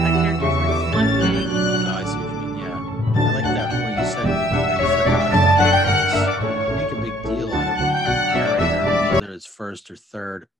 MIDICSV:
0, 0, Header, 1, 11, 480
1, 0, Start_track
1, 0, Key_signature, 2, "major"
1, 0, Tempo, 532860
1, 848, Time_signature, 2, 2, 24, 8
1, 1332, Tempo, 558140
1, 3252, Tempo, 536193
1, 5172, Tempo, 551471
1, 7092, Tempo, 528634
1, 8124, End_track
2, 0, Start_track
2, 0, Title_t, "Violin section"
2, 0, Program_c, 0, 48
2, 0, Note_on_c, 0, 88, 121
2, 365, Note_off_c, 0, 88, 0
2, 371, Note_on_c, 0, 85, 127
2, 604, Note_off_c, 0, 85, 0
2, 612, Note_on_c, 0, 86, 104
2, 730, Note_off_c, 0, 86, 0
2, 736, Note_on_c, 0, 88, 123
2, 840, Note_on_c, 0, 93, 124
2, 852, Note_off_c, 0, 88, 0
2, 1084, Note_off_c, 0, 93, 0
2, 1090, Note_on_c, 0, 90, 117
2, 1138, Note_off_c, 0, 90, 0
2, 1211, Note_on_c, 0, 91, 104
2, 1318, Note_on_c, 0, 90, 126
2, 1330, Note_off_c, 0, 91, 0
2, 1796, Note_off_c, 0, 90, 0
2, 1813, Note_on_c, 0, 86, 81
2, 2286, Note_off_c, 0, 86, 0
2, 2773, Note_on_c, 0, 93, 106
2, 2996, Note_off_c, 0, 93, 0
2, 3016, Note_on_c, 0, 90, 99
2, 3063, Note_off_c, 0, 90, 0
2, 3140, Note_on_c, 0, 91, 94
2, 3186, Note_off_c, 0, 91, 0
2, 3240, Note_on_c, 0, 90, 110
2, 3312, Note_off_c, 0, 90, 0
2, 3490, Note_on_c, 0, 88, 99
2, 3540, Note_off_c, 0, 88, 0
2, 3627, Note_on_c, 0, 86, 106
2, 3733, Note_on_c, 0, 88, 121
2, 3741, Note_off_c, 0, 86, 0
2, 4205, Note_off_c, 0, 88, 0
2, 4214, Note_on_c, 0, 85, 127
2, 4453, Note_off_c, 0, 85, 0
2, 4465, Note_on_c, 0, 86, 110
2, 4579, Note_off_c, 0, 86, 0
2, 4585, Note_on_c, 0, 88, 120
2, 4698, Note_off_c, 0, 88, 0
2, 4703, Note_on_c, 0, 93, 127
2, 4925, Note_on_c, 0, 90, 127
2, 4935, Note_off_c, 0, 93, 0
2, 5045, Note_off_c, 0, 90, 0
2, 5047, Note_on_c, 0, 91, 125
2, 5154, Note_on_c, 0, 90, 127
2, 5169, Note_off_c, 0, 91, 0
2, 5394, Note_on_c, 0, 88, 105
2, 5395, Note_off_c, 0, 90, 0
2, 5518, Note_off_c, 0, 88, 0
2, 5528, Note_on_c, 0, 86, 109
2, 5636, Note_on_c, 0, 85, 95
2, 5647, Note_off_c, 0, 86, 0
2, 6353, Note_off_c, 0, 85, 0
2, 6614, Note_on_c, 0, 93, 110
2, 6836, Note_off_c, 0, 93, 0
2, 6846, Note_on_c, 0, 90, 106
2, 6966, Note_off_c, 0, 90, 0
2, 6974, Note_on_c, 0, 91, 113
2, 7085, Note_on_c, 0, 90, 117
2, 7089, Note_off_c, 0, 91, 0
2, 7331, Note_off_c, 0, 90, 0
2, 7334, Note_on_c, 0, 88, 112
2, 7455, Note_off_c, 0, 88, 0
2, 7459, Note_on_c, 0, 86, 109
2, 7506, Note_off_c, 0, 86, 0
2, 7564, Note_on_c, 0, 88, 111
2, 7799, Note_on_c, 0, 86, 114
2, 7802, Note_off_c, 0, 88, 0
2, 8038, Note_off_c, 0, 86, 0
2, 8041, Note_on_c, 0, 85, 127
2, 8124, Note_off_c, 0, 85, 0
2, 8124, End_track
3, 0, Start_track
3, 0, Title_t, "Violin section"
3, 0, Program_c, 1, 48
3, 0, Note_on_c, 1, 79, 99
3, 121, Note_on_c, 1, 78, 107
3, 125, Note_off_c, 1, 79, 0
3, 193, Note_off_c, 1, 78, 0
3, 367, Note_on_c, 1, 76, 107
3, 837, Note_off_c, 1, 76, 0
3, 840, Note_on_c, 1, 73, 100
3, 1328, Note_off_c, 1, 73, 0
3, 1339, Note_on_c, 1, 74, 91
3, 1568, Note_off_c, 1, 74, 0
3, 1573, Note_on_c, 1, 78, 81
3, 1814, Note_off_c, 1, 78, 0
3, 1821, Note_on_c, 1, 81, 65
3, 2243, Note_off_c, 1, 81, 0
3, 2290, Note_on_c, 1, 85, 69
3, 2518, Note_off_c, 1, 85, 0
3, 2540, Note_on_c, 1, 81, 65
3, 2661, Note_off_c, 1, 81, 0
3, 2667, Note_on_c, 1, 83, 67
3, 2772, Note_on_c, 1, 81, 104
3, 2781, Note_off_c, 1, 83, 0
3, 2995, Note_off_c, 1, 81, 0
3, 3013, Note_on_c, 1, 78, 91
3, 3061, Note_off_c, 1, 78, 0
3, 3129, Note_on_c, 1, 79, 87
3, 3246, Note_off_c, 1, 79, 0
3, 3257, Note_on_c, 1, 78, 95
3, 3494, Note_off_c, 1, 78, 0
3, 3496, Note_on_c, 1, 76, 100
3, 3615, Note_on_c, 1, 74, 91
3, 3617, Note_off_c, 1, 76, 0
3, 3732, Note_on_c, 1, 76, 100
3, 3737, Note_off_c, 1, 74, 0
3, 4214, Note_off_c, 1, 76, 0
3, 4214, Note_on_c, 1, 73, 121
3, 4285, Note_off_c, 1, 73, 0
3, 4451, Note_on_c, 1, 74, 98
3, 4565, Note_on_c, 1, 76, 109
3, 4569, Note_off_c, 1, 74, 0
3, 4682, Note_on_c, 1, 81, 127
3, 4685, Note_off_c, 1, 76, 0
3, 4920, Note_off_c, 1, 81, 0
3, 4920, Note_on_c, 1, 78, 127
3, 5045, Note_off_c, 1, 78, 0
3, 5050, Note_on_c, 1, 79, 113
3, 5098, Note_off_c, 1, 79, 0
3, 5179, Note_on_c, 1, 78, 125
3, 5249, Note_off_c, 1, 78, 0
3, 5397, Note_on_c, 1, 76, 104
3, 5447, Note_off_c, 1, 76, 0
3, 5527, Note_on_c, 1, 74, 92
3, 5576, Note_off_c, 1, 74, 0
3, 5654, Note_on_c, 1, 73, 88
3, 6363, Note_off_c, 1, 73, 0
3, 6617, Note_on_c, 1, 81, 102
3, 6838, Note_off_c, 1, 81, 0
3, 6854, Note_on_c, 1, 78, 99
3, 6970, Note_off_c, 1, 78, 0
3, 6970, Note_on_c, 1, 79, 101
3, 7089, Note_off_c, 1, 79, 0
3, 7094, Note_on_c, 1, 78, 101
3, 7334, Note_on_c, 1, 76, 105
3, 7336, Note_off_c, 1, 78, 0
3, 7451, Note_on_c, 1, 74, 99
3, 7455, Note_off_c, 1, 76, 0
3, 7570, Note_off_c, 1, 74, 0
3, 7579, Note_on_c, 1, 76, 120
3, 7652, Note_off_c, 1, 76, 0
3, 7820, Note_on_c, 1, 74, 108
3, 7893, Note_off_c, 1, 74, 0
3, 8049, Note_on_c, 1, 73, 112
3, 8122, Note_off_c, 1, 73, 0
3, 8124, End_track
4, 0, Start_track
4, 0, Title_t, "Flute"
4, 0, Program_c, 2, 73
4, 2777, Note_on_c, 2, 81, 88
4, 2831, Note_off_c, 2, 81, 0
4, 3009, Note_on_c, 2, 78, 94
4, 3137, Note_on_c, 2, 79, 97
4, 3150, Note_off_c, 2, 78, 0
4, 3250, Note_on_c, 2, 78, 95
4, 3263, Note_off_c, 2, 79, 0
4, 3494, Note_on_c, 2, 76, 97
4, 3508, Note_off_c, 2, 78, 0
4, 3606, Note_off_c, 2, 76, 0
4, 3611, Note_on_c, 2, 74, 83
4, 3665, Note_off_c, 2, 74, 0
4, 3739, Note_on_c, 2, 76, 108
4, 4218, Note_on_c, 2, 73, 126
4, 4231, Note_off_c, 2, 76, 0
4, 4464, Note_on_c, 2, 74, 101
4, 4477, Note_off_c, 2, 73, 0
4, 4575, Note_off_c, 2, 74, 0
4, 4581, Note_on_c, 2, 76, 108
4, 4632, Note_off_c, 2, 76, 0
4, 4702, Note_on_c, 2, 81, 127
4, 4756, Note_off_c, 2, 81, 0
4, 4937, Note_on_c, 2, 78, 123
4, 5058, Note_on_c, 2, 79, 118
4, 5072, Note_off_c, 2, 78, 0
4, 5168, Note_off_c, 2, 79, 0
4, 5173, Note_on_c, 2, 78, 123
4, 5417, Note_on_c, 2, 76, 110
4, 5430, Note_off_c, 2, 78, 0
4, 5525, Note_off_c, 2, 76, 0
4, 5530, Note_on_c, 2, 74, 84
4, 5582, Note_off_c, 2, 74, 0
4, 5662, Note_on_c, 2, 73, 89
4, 6367, Note_off_c, 2, 73, 0
4, 6615, Note_on_c, 2, 81, 100
4, 6859, Note_on_c, 2, 78, 94
4, 6872, Note_off_c, 2, 81, 0
4, 6972, Note_off_c, 2, 78, 0
4, 6977, Note_on_c, 2, 79, 105
4, 7029, Note_off_c, 2, 79, 0
4, 7094, Note_on_c, 2, 78, 105
4, 7148, Note_off_c, 2, 78, 0
4, 7346, Note_on_c, 2, 76, 101
4, 7456, Note_on_c, 2, 74, 103
4, 7469, Note_off_c, 2, 76, 0
4, 7581, Note_on_c, 2, 76, 113
4, 7595, Note_off_c, 2, 74, 0
4, 7826, Note_on_c, 2, 74, 113
4, 7840, Note_off_c, 2, 76, 0
4, 8057, Note_off_c, 2, 74, 0
4, 8065, Note_on_c, 2, 73, 119
4, 8124, Note_off_c, 2, 73, 0
4, 8124, End_track
5, 0, Start_track
5, 0, Title_t, "Trumpet section"
5, 0, Program_c, 3, 61
5, 2783, Note_on_c, 3, 81, 92
5, 3001, Note_off_c, 3, 81, 0
5, 3015, Note_on_c, 3, 78, 90
5, 3133, Note_off_c, 3, 78, 0
5, 3134, Note_on_c, 3, 79, 96
5, 3251, Note_off_c, 3, 79, 0
5, 3252, Note_on_c, 3, 78, 97
5, 3496, Note_off_c, 3, 78, 0
5, 3496, Note_on_c, 3, 76, 87
5, 3618, Note_off_c, 3, 76, 0
5, 3619, Note_on_c, 3, 74, 87
5, 3737, Note_off_c, 3, 74, 0
5, 3744, Note_on_c, 3, 76, 103
5, 4220, Note_off_c, 3, 76, 0
5, 4222, Note_on_c, 3, 73, 122
5, 4456, Note_on_c, 3, 74, 91
5, 4457, Note_off_c, 3, 73, 0
5, 4509, Note_off_c, 3, 74, 0
5, 4581, Note_on_c, 3, 76, 109
5, 4633, Note_off_c, 3, 76, 0
5, 4696, Note_on_c, 3, 81, 120
5, 4802, Note_off_c, 3, 81, 0
5, 4936, Note_on_c, 3, 78, 117
5, 5050, Note_off_c, 3, 78, 0
5, 5053, Note_on_c, 3, 79, 127
5, 5170, Note_off_c, 3, 79, 0
5, 5177, Note_on_c, 3, 78, 127
5, 5406, Note_off_c, 3, 78, 0
5, 5408, Note_on_c, 3, 76, 96
5, 5526, Note_off_c, 3, 76, 0
5, 5534, Note_on_c, 3, 74, 89
5, 5587, Note_off_c, 3, 74, 0
5, 5657, Note_on_c, 3, 73, 94
5, 6364, Note_off_c, 3, 73, 0
5, 6625, Note_on_c, 3, 81, 102
5, 6842, Note_off_c, 3, 81, 0
5, 6858, Note_on_c, 3, 78, 95
5, 6972, Note_off_c, 3, 78, 0
5, 6983, Note_on_c, 3, 79, 107
5, 7096, Note_off_c, 3, 79, 0
5, 7102, Note_on_c, 3, 78, 114
5, 7340, Note_off_c, 3, 78, 0
5, 7344, Note_on_c, 3, 76, 103
5, 7459, Note_off_c, 3, 76, 0
5, 7465, Note_on_c, 3, 74, 91
5, 7579, Note_off_c, 3, 74, 0
5, 7579, Note_on_c, 3, 76, 112
5, 7685, Note_off_c, 3, 76, 0
5, 7812, Note_on_c, 3, 74, 116
5, 8045, Note_off_c, 3, 74, 0
5, 8055, Note_on_c, 3, 73, 126
5, 8124, Note_off_c, 3, 73, 0
5, 8124, End_track
6, 0, Start_track
6, 0, Title_t, "Clarinet"
6, 0, Program_c, 4, 71
6, 3248, Note_on_c, 4, 74, 92
6, 3736, Note_on_c, 4, 79, 107
6, 3749, Note_off_c, 4, 74, 0
6, 3977, Note_off_c, 4, 79, 0
6, 3984, Note_on_c, 4, 78, 106
6, 4205, Note_off_c, 4, 78, 0
6, 4211, Note_on_c, 4, 76, 122
6, 4686, Note_on_c, 4, 74, 127
6, 4700, Note_off_c, 4, 76, 0
6, 5159, Note_on_c, 4, 70, 112
6, 5172, Note_off_c, 4, 74, 0
6, 5643, Note_off_c, 4, 70, 0
6, 5651, Note_on_c, 4, 73, 93
6, 6361, Note_off_c, 4, 73, 0
6, 6609, Note_on_c, 4, 78, 112
6, 7087, Note_on_c, 4, 74, 103
6, 7100, Note_off_c, 4, 78, 0
6, 7563, Note_on_c, 4, 76, 127
6, 7577, Note_off_c, 4, 74, 0
6, 8124, Note_off_c, 4, 76, 0
6, 8124, End_track
7, 0, Start_track
7, 0, Title_t, "Viola section"
7, 0, Program_c, 5, 48
7, 121, Note_on_c, 5, 62, 84
7, 123, Note_on_c, 5, 67, 79
7, 193, Note_off_c, 5, 62, 0
7, 195, Note_off_c, 5, 67, 0
7, 366, Note_on_c, 5, 62, 78
7, 368, Note_on_c, 5, 67, 82
7, 438, Note_off_c, 5, 62, 0
7, 440, Note_off_c, 5, 67, 0
7, 609, Note_on_c, 5, 62, 86
7, 613, Note_on_c, 5, 67, 89
7, 682, Note_off_c, 5, 62, 0
7, 685, Note_off_c, 5, 67, 0
7, 844, Note_on_c, 5, 61, 97
7, 845, Note_on_c, 5, 67, 91
7, 1296, Note_off_c, 5, 61, 0
7, 1296, Note_off_c, 5, 67, 0
7, 1338, Note_on_c, 5, 62, 82
7, 1341, Note_on_c, 5, 66, 83
7, 1800, Note_off_c, 5, 62, 0
7, 1808, Note_on_c, 5, 69, 60
7, 1810, Note_on_c, 5, 62, 58
7, 1816, Note_off_c, 5, 66, 0
7, 2283, Note_off_c, 5, 69, 0
7, 2285, Note_off_c, 5, 62, 0
7, 2304, Note_on_c, 5, 69, 49
7, 2307, Note_on_c, 5, 61, 51
7, 2600, Note_off_c, 5, 69, 0
7, 2607, Note_off_c, 5, 61, 0
7, 2781, Note_on_c, 5, 62, 74
7, 2781, Note_on_c, 5, 66, 73
7, 2850, Note_off_c, 5, 62, 0
7, 2850, Note_off_c, 5, 66, 0
7, 3020, Note_on_c, 5, 62, 67
7, 3021, Note_on_c, 5, 66, 64
7, 3089, Note_off_c, 5, 62, 0
7, 3090, Note_off_c, 5, 66, 0
7, 3242, Note_on_c, 5, 66, 63
7, 3248, Note_on_c, 5, 62, 70
7, 3313, Note_off_c, 5, 66, 0
7, 3319, Note_off_c, 5, 62, 0
7, 3492, Note_on_c, 5, 62, 71
7, 3494, Note_on_c, 5, 66, 74
7, 3563, Note_off_c, 5, 62, 0
7, 3566, Note_off_c, 5, 66, 0
7, 3744, Note_on_c, 5, 62, 86
7, 3744, Note_on_c, 5, 67, 83
7, 3815, Note_off_c, 5, 62, 0
7, 3816, Note_off_c, 5, 67, 0
7, 3983, Note_on_c, 5, 67, 80
7, 3985, Note_on_c, 5, 62, 80
7, 4054, Note_off_c, 5, 67, 0
7, 4056, Note_off_c, 5, 62, 0
7, 4221, Note_on_c, 5, 67, 82
7, 4228, Note_on_c, 5, 62, 85
7, 4293, Note_off_c, 5, 67, 0
7, 4299, Note_off_c, 5, 62, 0
7, 4457, Note_on_c, 5, 67, 88
7, 4458, Note_on_c, 5, 62, 88
7, 4529, Note_off_c, 5, 62, 0
7, 4529, Note_off_c, 5, 67, 0
7, 4684, Note_on_c, 5, 62, 102
7, 4685, Note_on_c, 5, 69, 104
7, 4756, Note_off_c, 5, 62, 0
7, 4757, Note_off_c, 5, 69, 0
7, 4937, Note_on_c, 5, 62, 97
7, 4937, Note_on_c, 5, 69, 89
7, 5009, Note_off_c, 5, 62, 0
7, 5009, Note_off_c, 5, 69, 0
7, 5173, Note_on_c, 5, 70, 85
7, 5175, Note_on_c, 5, 62, 78
7, 5242, Note_off_c, 5, 70, 0
7, 5245, Note_off_c, 5, 62, 0
7, 5409, Note_on_c, 5, 62, 79
7, 5410, Note_on_c, 5, 70, 84
7, 5479, Note_off_c, 5, 62, 0
7, 5479, Note_off_c, 5, 70, 0
7, 5659, Note_on_c, 5, 61, 76
7, 5662, Note_on_c, 5, 69, 75
7, 5729, Note_off_c, 5, 61, 0
7, 5731, Note_off_c, 5, 69, 0
7, 5900, Note_on_c, 5, 61, 69
7, 5902, Note_on_c, 5, 69, 67
7, 5969, Note_off_c, 5, 61, 0
7, 5971, Note_off_c, 5, 69, 0
7, 6137, Note_on_c, 5, 61, 59
7, 6138, Note_on_c, 5, 69, 58
7, 6206, Note_off_c, 5, 61, 0
7, 6207, Note_off_c, 5, 69, 0
7, 6377, Note_on_c, 5, 69, 68
7, 6384, Note_on_c, 5, 61, 63
7, 6446, Note_off_c, 5, 69, 0
7, 6453, Note_off_c, 5, 61, 0
7, 6617, Note_on_c, 5, 62, 81
7, 6619, Note_on_c, 5, 66, 77
7, 6686, Note_off_c, 5, 62, 0
7, 6689, Note_off_c, 5, 66, 0
7, 6860, Note_on_c, 5, 66, 77
7, 6868, Note_on_c, 5, 62, 73
7, 6929, Note_off_c, 5, 66, 0
7, 6937, Note_off_c, 5, 62, 0
7, 7090, Note_on_c, 5, 62, 74
7, 7092, Note_on_c, 5, 66, 79
7, 7162, Note_off_c, 5, 62, 0
7, 7164, Note_off_c, 5, 66, 0
7, 7335, Note_on_c, 5, 66, 83
7, 7337, Note_on_c, 5, 62, 88
7, 7408, Note_off_c, 5, 66, 0
7, 7409, Note_off_c, 5, 62, 0
7, 7573, Note_on_c, 5, 67, 95
7, 7581, Note_on_c, 5, 62, 92
7, 7646, Note_off_c, 5, 67, 0
7, 7653, Note_off_c, 5, 62, 0
7, 7806, Note_on_c, 5, 67, 85
7, 7809, Note_on_c, 5, 62, 88
7, 7879, Note_off_c, 5, 67, 0
7, 7882, Note_off_c, 5, 62, 0
7, 8051, Note_on_c, 5, 67, 88
7, 8054, Note_on_c, 5, 62, 88
7, 8124, Note_off_c, 5, 62, 0
7, 8124, Note_off_c, 5, 67, 0
7, 8124, End_track
8, 0, Start_track
8, 0, Title_t, "French horn section"
8, 0, Program_c, 6, 60
8, 3014, Note_on_c, 6, 54, 78
8, 3020, Note_on_c, 6, 62, 85
8, 3097, Note_off_c, 6, 54, 0
8, 3101, Note_off_c, 6, 62, 0
8, 3493, Note_on_c, 6, 62, 80
8, 3499, Note_on_c, 6, 54, 84
8, 3579, Note_off_c, 6, 62, 0
8, 3583, Note_off_c, 6, 54, 0
8, 3975, Note_on_c, 6, 55, 90
8, 3979, Note_on_c, 6, 62, 91
8, 4060, Note_off_c, 6, 55, 0
8, 4062, Note_off_c, 6, 62, 0
8, 4464, Note_on_c, 6, 55, 100
8, 4464, Note_on_c, 6, 62, 113
8, 4543, Note_off_c, 6, 62, 0
8, 4544, Note_off_c, 6, 55, 0
8, 4922, Note_on_c, 6, 62, 116
8, 4933, Note_on_c, 6, 57, 113
8, 5008, Note_off_c, 6, 62, 0
8, 5016, Note_off_c, 6, 57, 0
8, 5403, Note_on_c, 6, 58, 92
8, 5403, Note_on_c, 6, 62, 93
8, 5488, Note_off_c, 6, 62, 0
8, 5489, Note_off_c, 6, 58, 0
8, 5883, Note_on_c, 6, 57, 74
8, 5884, Note_on_c, 6, 64, 79
8, 5970, Note_off_c, 6, 57, 0
8, 5971, Note_off_c, 6, 64, 0
8, 6378, Note_on_c, 6, 57, 74
8, 6380, Note_on_c, 6, 64, 76
8, 6461, Note_off_c, 6, 57, 0
8, 6463, Note_off_c, 6, 64, 0
8, 6609, Note_on_c, 6, 54, 88
8, 6612, Note_on_c, 6, 62, 92
8, 7534, Note_off_c, 6, 54, 0
8, 7584, Note_on_c, 6, 55, 99
8, 8124, Note_off_c, 6, 55, 0
8, 8124, Note_off_c, 6, 62, 0
8, 8124, End_track
9, 0, Start_track
9, 0, Title_t, "Cello section"
9, 0, Program_c, 7, 48
9, 0, Note_on_c, 7, 52, 113
9, 355, Note_off_c, 7, 52, 0
9, 356, Note_on_c, 7, 49, 99
9, 597, Note_off_c, 7, 49, 0
9, 603, Note_on_c, 7, 50, 89
9, 725, Note_off_c, 7, 50, 0
9, 727, Note_on_c, 7, 52, 98
9, 845, Note_off_c, 7, 52, 0
9, 845, Note_on_c, 7, 57, 114
9, 917, Note_off_c, 7, 57, 0
9, 1084, Note_on_c, 7, 54, 102
9, 1205, Note_off_c, 7, 54, 0
9, 1209, Note_on_c, 7, 55, 80
9, 1329, Note_off_c, 7, 55, 0
9, 1331, Note_on_c, 7, 54, 89
9, 1802, Note_off_c, 7, 54, 0
9, 1810, Note_on_c, 7, 50, 69
9, 2284, Note_off_c, 7, 50, 0
9, 2783, Note_on_c, 7, 38, 85
9, 2852, Note_off_c, 7, 38, 0
9, 3013, Note_on_c, 7, 38, 75
9, 3082, Note_off_c, 7, 38, 0
9, 3247, Note_on_c, 7, 47, 75
9, 3319, Note_off_c, 7, 47, 0
9, 3487, Note_on_c, 7, 47, 79
9, 3558, Note_off_c, 7, 47, 0
9, 3729, Note_on_c, 7, 40, 100
9, 3801, Note_off_c, 7, 40, 0
9, 3969, Note_on_c, 7, 40, 94
9, 4041, Note_off_c, 7, 40, 0
9, 4207, Note_on_c, 7, 40, 85
9, 4279, Note_off_c, 7, 40, 0
9, 4452, Note_on_c, 7, 40, 100
9, 4524, Note_off_c, 7, 40, 0
9, 4687, Note_on_c, 7, 42, 115
9, 4759, Note_off_c, 7, 42, 0
9, 4935, Note_on_c, 7, 42, 99
9, 5007, Note_off_c, 7, 42, 0
9, 5174, Note_on_c, 7, 43, 86
9, 5244, Note_off_c, 7, 43, 0
9, 5405, Note_on_c, 7, 43, 87
9, 5475, Note_off_c, 7, 43, 0
9, 5653, Note_on_c, 7, 45, 84
9, 5722, Note_off_c, 7, 45, 0
9, 5893, Note_on_c, 7, 45, 72
9, 5962, Note_off_c, 7, 45, 0
9, 6134, Note_on_c, 7, 45, 67
9, 6204, Note_off_c, 7, 45, 0
9, 6374, Note_on_c, 7, 45, 62
9, 6444, Note_off_c, 7, 45, 0
9, 6627, Note_on_c, 7, 50, 96
9, 6697, Note_off_c, 7, 50, 0
9, 6865, Note_on_c, 7, 50, 78
9, 6935, Note_off_c, 7, 50, 0
9, 7097, Note_on_c, 7, 47, 81
9, 7170, Note_off_c, 7, 47, 0
9, 7345, Note_on_c, 7, 47, 95
9, 7417, Note_off_c, 7, 47, 0
9, 7587, Note_on_c, 7, 40, 107
9, 7660, Note_off_c, 7, 40, 0
9, 7828, Note_on_c, 7, 40, 94
9, 7901, Note_off_c, 7, 40, 0
9, 8070, Note_on_c, 7, 40, 97
9, 8124, Note_off_c, 7, 40, 0
9, 8124, End_track
10, 0, Start_track
10, 0, Title_t, "Timpani"
10, 0, Program_c, 8, 47
10, 840, Note_on_c, 8, 45, 123
10, 1294, Note_off_c, 8, 45, 0
10, 2298, Note_on_c, 8, 45, 39
10, 2353, Note_off_c, 8, 45, 0
10, 2363, Note_on_c, 8, 45, 42
10, 2415, Note_off_c, 8, 45, 0
10, 2426, Note_on_c, 8, 45, 55
10, 2488, Note_off_c, 8, 45, 0
10, 2499, Note_on_c, 8, 45, 64
10, 2561, Note_off_c, 8, 45, 0
10, 2571, Note_on_c, 8, 45, 64
10, 2621, Note_off_c, 8, 45, 0
10, 2631, Note_on_c, 8, 45, 81
10, 2689, Note_off_c, 8, 45, 0
10, 2700, Note_on_c, 8, 45, 100
10, 2761, Note_off_c, 8, 45, 0
10, 2774, Note_on_c, 8, 50, 121
10, 3215, Note_off_c, 8, 50, 0
10, 8124, End_track
11, 0, Start_track
11, 0, Title_t, "Double bass section"
11, 0, Program_c, 10, 48
11, 0, Note_on_c, 10, 40, 93
11, 315, Note_off_c, 10, 40, 0
11, 374, Note_on_c, 10, 40, 107
11, 793, Note_off_c, 10, 40, 0
11, 855, Note_on_c, 10, 33, 99
11, 1302, Note_off_c, 10, 33, 0
11, 1337, Note_on_c, 10, 35, 86
11, 1809, Note_on_c, 10, 33, 66
11, 1815, Note_off_c, 10, 35, 0
11, 2584, Note_off_c, 10, 33, 0
11, 2775, Note_on_c, 10, 38, 88
11, 2844, Note_off_c, 10, 38, 0
11, 3018, Note_on_c, 10, 38, 76
11, 3087, Note_off_c, 10, 38, 0
11, 3249, Note_on_c, 10, 35, 73
11, 3320, Note_off_c, 10, 35, 0
11, 3485, Note_on_c, 10, 35, 79
11, 3556, Note_off_c, 10, 35, 0
11, 3728, Note_on_c, 10, 28, 99
11, 3799, Note_off_c, 10, 28, 0
11, 3975, Note_on_c, 10, 28, 90
11, 4047, Note_off_c, 10, 28, 0
11, 4222, Note_on_c, 10, 28, 96
11, 4294, Note_off_c, 10, 28, 0
11, 4457, Note_on_c, 10, 28, 106
11, 4529, Note_off_c, 10, 28, 0
11, 4697, Note_on_c, 10, 30, 121
11, 4769, Note_off_c, 10, 30, 0
11, 4933, Note_on_c, 10, 30, 106
11, 5005, Note_off_c, 10, 30, 0
11, 5170, Note_on_c, 10, 31, 98
11, 5240, Note_off_c, 10, 31, 0
11, 5411, Note_on_c, 10, 31, 85
11, 5481, Note_off_c, 10, 31, 0
11, 5652, Note_on_c, 10, 33, 93
11, 5721, Note_off_c, 10, 33, 0
11, 5898, Note_on_c, 10, 33, 81
11, 5967, Note_off_c, 10, 33, 0
11, 6140, Note_on_c, 10, 33, 71
11, 6210, Note_off_c, 10, 33, 0
11, 6372, Note_on_c, 10, 33, 72
11, 6442, Note_off_c, 10, 33, 0
11, 6622, Note_on_c, 10, 38, 91
11, 6691, Note_off_c, 10, 38, 0
11, 6856, Note_on_c, 10, 38, 87
11, 6926, Note_off_c, 10, 38, 0
11, 7094, Note_on_c, 10, 35, 82
11, 7167, Note_off_c, 10, 35, 0
11, 7337, Note_on_c, 10, 35, 93
11, 7410, Note_off_c, 10, 35, 0
11, 7572, Note_on_c, 10, 28, 111
11, 7645, Note_off_c, 10, 28, 0
11, 7812, Note_on_c, 10, 28, 98
11, 7884, Note_off_c, 10, 28, 0
11, 8051, Note_on_c, 10, 28, 105
11, 8124, Note_off_c, 10, 28, 0
11, 8124, End_track
0, 0, End_of_file